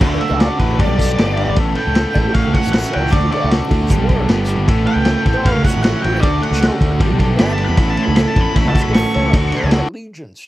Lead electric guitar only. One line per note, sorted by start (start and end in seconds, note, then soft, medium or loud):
0.00 0.19 F#4 loud
0.00 0.39 E5 medium
0.39 0.59 D5 medium
0.59 0.80 B4 medium
0.80 1.55 D5 medium
1.76 2.33 G5 medium
2.34 2.54 F5 medium
2.54 2.71 F#5 medium
2.72 2.93 F#5 medium
2.93 3.12 G5 medium
3.11 3.30 D5 medium
3.32 3.51 D5 medium
4.87 5.43 G5 medium
5.47 5.64 F5 medium
5.65 5.82 F#5 medium
5.83 6.02 F#5 loud
6.02 6.22 G5 medium
6.21 6.41 D5 medium
6.43 6.61 F#5 medium
7.39 7.52 B5 medium
7.52 7.64 A5 medium
7.65 7.76 B5 medium
7.77 7.90 B5 medium
7.90 8.03 A5 medium
8.03 8.15 B5 medium
8.17 8.28 B5 medium
8.28 8.40 A5 medium
8.40 8.54 B5 medium
8.56 8.68 B5 loud
8.69 8.81 A5 loud
8.81 8.93 B5 medium
8.93 9.69 C#6 loud